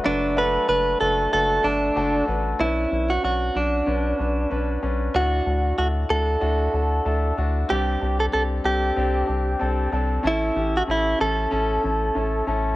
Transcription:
X:1
M:4/4
L:1/16
Q:"Swing 16ths" 1/4=94
K:Bm
V:1 name="Clean electric guitar"
D2 B2 B2 A2 A2 D4 z2 | E3 F F2 D8 z2 | F4 F2 A8 z2 | G3 A A2 G8 z2 |
E3 F E2 A8 z2 |]
V:2 name="Grand piano"
[A,DFB]2 [A,DFA]2 [A,DFB]2 [A,DFB]2 [A,DFB]2 [A,DFA]2 [A,DFA]2 [A,DFB]2 | [CDB]2 [CDB]2 [CDd]2 [CDF]2 [CDB]2 [CDB]2 [CDB]2 [CDB]2 | [DEF]2 [DEF]2 [DEA]2 [DEF]2 [DEF]2 [DEA]2 [DEAe]2 [DEFa]2 | [=CDG]2 [CDG]2 [CDG]2 [CDA]2 [CDG]2 [CDG]2 [CDA]2 [CDA]2 |
[CEA]2 [CEG]2 [CEA]2 [CEA]2 [CEA]2 [CEA]2 [CEA]2 [CEA]2 |]
V:3 name="Grand piano" clef=bass
F,6 z8 z2 | z16 | A,,6 z8 z2 | G,,6 z8 z2 |
z16 |]
V:4 name="Analog synth bass" clef=bass
F,,,4 F,,,2 F,,,2 F,,,2 G,,,2 F,,,2 A,,,2 | B,,,2 B,,,2 B,,,2 B,,,2 B,,,2 B,,,2 B,,,2 B,,,2 | D,,2 D,,2 D,,2 D,,2 D,,2 D,,2 D,,2 D,,2 | =C,,2 C,,2 C,,2 C,,2 C,,2 C,,2 C,,2 C,,2 |
A,,,2 A,,,2 A,,,2 A,,,2 A,,,2 A,,,2 A,,,2 A,,,2 |]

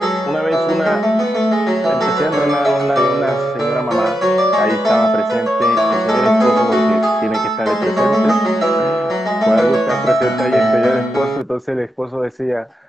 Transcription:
X:1
M:6/8
L:1/16
Q:3/8=63
K:F#m
V:1 name="Harpsichord"
A8- A2 z2 | A B c d e f d6 | c B c d c B A3 B c d | c2 A2 G2 F2 G2 A2 |
^B2 c2 ^d2 e6 | [K:E] B c d e f g e6 |]
V:2 name="Harpsichord" clef=bass
F,3 E, F, G, A, B, A, G, F, E, | F,2 D,2 C,2 B,,2 C,2 D,2 | ^E,2 F,2 G,2 A,6 | E, F, G, A, B, C A,6 |
G, F, G, A, G, F, E,3 F, G, A, | [K:E] E,2 C,2 B,,2 A,,2 B,,2 C,2 |]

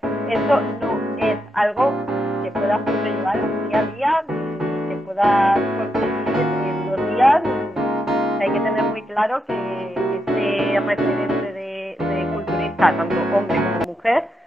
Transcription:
X:1
M:4/4
L:1/16
Q:1/4=190
K:A
V:1 name="Grand piano"
[A,,G,B,CE]3 z [A,,G,B,CE]4 z2 [A,,G,B,CE] [A,,G,B,CF]3 z [A,,G,B,CE] | z6 [_B,,=G,=CD=F]3 z [B,,G,CDF]4 z2 | [A,,G,B,CE]3 z [A,,G,B,CE]4 z2 [A,,G,B,CF] [A,,G,B,CE]3 z [A,,G,B,CE] | z6 [E,A,B,DF]3 z [E,A,B,DF]4 z2 |
z2 [A,,B,CEF]3 z [A,,B,CEF]4 z [A,,B,CEA] [A,,B,CEF]2 z [A,,B,CEF] | [^D,^A,C=F^F]6 z2 [G,,=A,^B,^DF]4 z2 [G,,A,B,DF]2 | z2 [C,G,^A,^D^E]3 z [C,G,A,DE]4 z [C,G,A,D=G] [C,^G,A,D^G]2 z [C,G,A,DE] | z8 [=C,=G,_B,EF]4 z2 [C,G,B,EF]2 |
z2 [B,,A,CDEF]3 z [B,,A,CDEA]4 z [B,,A,CDEF] [B,,A,CDEF]2 z [B,,A,CDEF] | z8 [E,,G,B,D=F]4 e2 [E,,G,B,DFg]2 | z2 [A,,F,B,CE]3 z [A,,F,B,CF]4 z [A,,F,B,CE] [A,,F,B,CF]2 z [A,,F,B,CE] |]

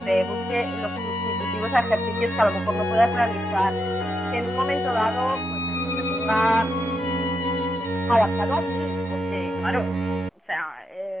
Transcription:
X:1
M:3/4
L:1/16
Q:1/4=70
K:F#
V:1 name="Violin"
f4 b3 a4- a | g4 f4 f4 | d'6 c'2 b4 | a6 z6 |]
V:2 name="Violin"
A2 c2 A2 c2 A2 c2 | B2 G2 B2 G2 B2 G2 | z2 B4 B4 B2 | A2 A4 A4 A2 |]
V:3 name="Viola"
A,2 C2 A,2 C2 A,2 C2 | F2 D2 F2 D2 F2 D2 | z2 C4 C4 C2 | C2 C4 C4 C2 |]
V:4 name="Cello" clef=bass
F,,12- | F,,12 | E,,4 E,,4 E,,4 | F,,4 F,,4 F,,4 |]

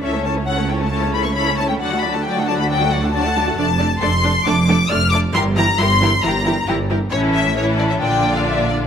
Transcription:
X:1
M:4/4
L:1/16
Q:1/4=135
K:D
V:1 name="Violin section"
e2 a2 f2 g a3 b c' b2 a g | f2 b a g2 a b g2 f a a4 | [K:Dm] a4 c'4 d'4 f'2 d'2 | c'2 b2 c'4 b4 z4 |
^c2 e2 c2 d e g3 f e2 d2 |]
V:2 name="Violin section"
[Ac] [Ac] [Ac] [Ac] [Ac] [Ac] [Ac] [Ac] [Ac] [Ac] [Ac] [Ac] [Ac] [Ac] [Ac] [Ac] | [Fd] [Af] [Fd] [Af] [Fd] [Af] [Fd] [Af] [Fd] [Af] [Fd] [Af] [Fd] [Af] [Fd] [Af] | [K:Dm] [Ad]2 [Ad]2 [Ad]2 [Ad]2 [Ad]2 [Ad]2 [Ad]2 [Ad]2 | [GB]2 [GB]2 [GB]2 [GB]2 [GB]2 [GB]2 [GB]2 [GB]2 |
[EA]4 [EA]4 [Fd]8 |]
V:3 name="Viola section"
[CE] [A,C] [CE] [A,C] [CE] [A,C] [CE] [A,C] [CE] [A,C] [CE] [A,C] [CE] [A,C] [CE] [A,C] | [F,D] [A,F] [F,D] [A,F] [F,D] [A,F] [F,D] [A,F] [F,D] [A,F] [F,D] [A,F] [F,D] [A,F] [F,D] [A,F] | [K:Dm] [A,D]2 [A,D]2 [A,D]2 [A,D]2 [A,D]2 [A,D]2 [A,D]2 [A,D]2 | [E,E]2 [E,E]2 [E,E]2 [E,E]2 [E,E]2 [E,E]2 [E,E]2 [E,E]2 |
[E,^C]4 [E,C]4 [D,D]8 |]
V:4 name="Cello section" clef=bass
C,16 | D,16 | [K:Dm] F,,4 F,,4 F,,4 F,,4 | G,,4 G,,4 G,,4 G,,4 |
A,,8 B,,8 |]
V:5 name="Double bass section" clef=bass
C,,16 | D,,16 | [K:Dm] F,,,4 F,,,4 F,,,4 F,,,4 | G,,,4 G,,,4 G,,,4 G,,,4 |
A,,,8 B,,,8 |]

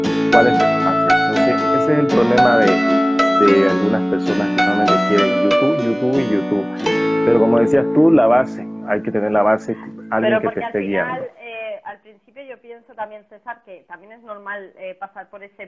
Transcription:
X:1
M:4/4
L:1/8
Q:1/4=94
K:A
V:1 name="Mandolin"
z f e2 f e2 z | z f e2 e c2 z | z f e d d3 z | A8- |
A8 |]
V:2 name="Steel-string acoustic guitar"
[A,,E,A,CA]2 [E,A,CA] [A,CA]2 [A,CA] [E,A,CA]2 | [F,,C,F,A,CF]2 [F,A,CF] [F,A,CF]2 [F,A,CF] [F,A,CF]2 | [B,,F,B,DF]2 [F,B,DF] [B,DF]2 [B,DF] [F,B,DF]2 | [A,,E,A,CA]8- |
[A,,E,A,CA]8 |]
V:3 name="Upright bass" clef=bass
A,,,8 | z8 | z8 | z8 |
z8 |]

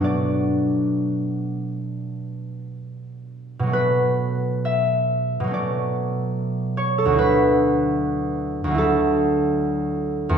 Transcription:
X:1
M:4/4
L:1/16
Q:1/4=68
K:Bm
V:1 name="Harp"
[Bd]16 | B4 e4 d6 c A | B8 A8 |]
V:2 name="Harp"
[B,,F,A,B,D]16 | [B,,F,A,C]8 [B,,F,A,C]8 | [D,,F,A,E]8 [D,,F,A,E]8 |]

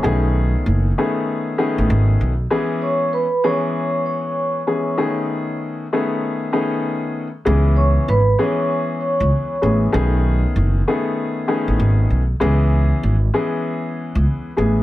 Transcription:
X:1
M:4/4
L:1/16
Q:"Swing 16ths" 1/4=97
K:C#m
V:1 name="Vibraphone"
z16 | z2 [cc']2 [Bb]2 [cc']4 [cc']6 | z16 | z2 [cc']2 [Bb]2 [cc']4 [cc']6 |
z16 | z16 |]
V:2 name="Upright piano"
[D,A,B,CG]6 [D,A,B,CG]4 [D,A,B,CG]4 z2 | [E,G,B,CG]4 z2 [E,G,B,CG]8 [E,G,B,CG]2 | [D,A,B,CG]6 [D,A,B,CG]4 [D,A,B,CG]4 z2 | [E,G,B,CG]4 z2 [E,G,B,CG]8 [E,G,B,CG]2 |
[D,A,B,CG]6 [D,A,B,CG]4 [D,A,B,CG]4 z2 | [E,G,B,CG]4 z2 [E,G,B,CG]8 [E,G,B,CG]2 |]
V:3 name="Upright bass" clef=bass
B,,,4 F,,,2 z4 z A,,, G,,,2 B,,,2 | z16 | z16 | C,,4 G,,,2 z4 z C,, z2 A,,,2 |
B,,,4 F,,,2 z4 z A,,, G,,,2 B,,,2 | C,,4 G,,,2 z4 z C,, z2 A,,,2 |]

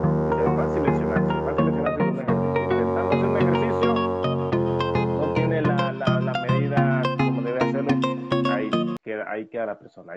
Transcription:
X:1
M:4/4
L:1/16
Q:1/4=107
K:Bbm
V:1 name="Clean electric guitar"
z2 B G z2 A z2 B z d z e B z | z2 B G z2 A z2 B z d d z e z | z2 c A z2 B z2 c z e z f c z | z2 c A z2 B z2 c z d d z e z |]
V:2 name="Synth pluck" clef=bass
[E,G,B,F]3 [E,G,B,F] z2 [E,G,B,F] z [E,G,B,F] z2 [E,G,B,F] z2 [E,G,B,F] z | [D,G,B,G]3 [D,G,B,G] z2 [D,G,B,G] z [D,G,B,G] z2 [D,G,B,G] z2 [D,G,B,G] z | [C,F,A,F]3 [C,F,A,F] z2 [C,F,A,F] z [C,F,A,F] z2 [C,F,A,F] z2 [C,F,A,F] z | [D,B,CF]3 [D,B,CF] z2 [D,B,CF] z [D,B,CF] z2 [D,B,CF] z2 [E,G,B,F] z |]
V:3 name="Bassoon" clef=bass
E,,12- E,,2 z2 | G,,16 | F,,8 z8 | z16 |]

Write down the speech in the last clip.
es fácil lesionarse, es fácil lesionarse con un ejercicio. Intentando hacer un ejercicio, no tiene las la, medidas como debe hacerlo y ahí que ahí queda la persona.